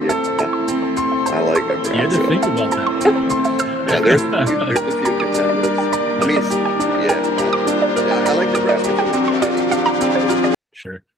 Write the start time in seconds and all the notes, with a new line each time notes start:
Already playing: E3 A3 C4 A4 C5, riser
0.09 A4 E5, shaker
0.24 shaker
0.39 E4 A5, shaker
0.53 C6
0.68 C4, shaker
0.82 C5
0.97 C6, shaker
1.12 E5
1.26 C5 A5, shaker
1.55 A4 C6, shaker
1.70 C5
1.84 E4, shaker
1.99 E5
2.13 C4, shaker
2.28 C5
2.43 A4 E5, shaker
2.57 shaker
2.72 E4 A5, shaker
2.87 C6
3.01 C4, shaker
3.15 C5
3.30 C6, shaker
3.45 E5, shaker
3.59 C5 E6, shaker
3.88 A4 C6, shaker
4.03 E6
4.17 E4, shaker
4.33 E6
4.47 G3 A#3 D4 A#4 D5, shaker
4.62 D5
4.76 A#4 G5, shaker
4.91 shaker
5.05 G4 A#5, shaker
5.20 D6
5.34 D4, shaker
5.49 D5
5.63 A#4, shaker
5.78 G5
5.92 D5 A#5, shaker
6.21 A#4 D6, shaker
6.36 D5
6.50 G4, shaker
6.65 G5
6.79 D4 C5, shaker
6.95 D5
7.09 A#4 G5, shaker
7.24 shaker
7.38 G4 A#5, shaker
7.53 D6
7.67 D4, shaker
7.82 D5
7.96 A#4, shaker
8.11 G5
8.25 D5 A#5, shaker
8.55 A#4 D6, shaker
8.69 D5
8.84 G4, shaker
8.99 G5
9.13 F3 C4 D5, shaker
9.28 C5
9.42 F4 D5, shaker
9.57 shaker
9.71 D4 F5, shaker
9.86 A#5
10.01 C4, shaker
10.15 C5
10.29 F4, shaker
10.44 D5